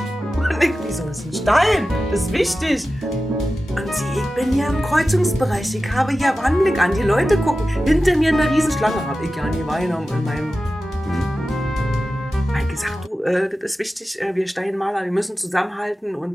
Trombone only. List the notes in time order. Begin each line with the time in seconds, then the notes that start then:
Already playing: B3
0.20 G#3
0.32 D#3
1.63 D#4
1.73 C#4
1.89 B3
2.45 F#3
3.87 D#4
3.99 C#4
4.15 B3
4.72 D#4
6.20 E4
6.38 D#4
6.50 C#4
6.96 B3
7.24 D#4
7.35 E4
8.31 D#4
8.68 C#4
8.87 C#4
9.14 B3
10.10 G3
10.24 A#3
10.52 G#3
10.81 G3
11.08 G3
11.38 A#3
11.48 C4
12.33 G3
12.48 A#3
12.77 G#3
12.98 F#3
13.05 G3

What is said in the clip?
Und ich, wieso ist ein Stein? Das ist wichtig. Und sie, ich bin hier im Kreuzungsbereich, ich habe hier Warnblick an, die Leute gucken, hinter mir eine Riesenschlange, habe ich gar nicht wahrgenommen in meinem Mhm. habe ich gesagt, du, äh, das ist wichtig, äh, wir Steinmaler, wir müssen zusammenhalten und